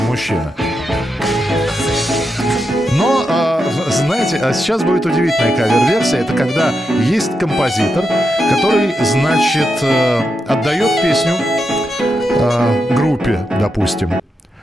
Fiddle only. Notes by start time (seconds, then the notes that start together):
1.20 G#4
1.50 B4
1.68 C#5
2.40 G#4
2.71 B4
2.87 C#5
3.60 C#5
3.90 E5
4.08 F#5
5.27 E5
5.39 D5
5.57 F#5
5.70 G#5
5.87 E5
6.01 D5
6.18 F#4
6.30 B4
6.48 D5
6.59 C#5
7.50 G5
7.67 F#5
7.80 D#5
7.97 E5
8.40 G#5
8.58 G5
8.70 D#5
8.88 E5
9.30 G#5
9.48 G5
9.61 D#5
9.78 E5
10.62 F5
10.67 F#5
10.79 F#5
10.97 E5
11.27 C#5
11.36 C#5 E5
11.58 C#5
11.88 C#5
11.99 B4
12.19 B4
12.50 C#5
12.61 B4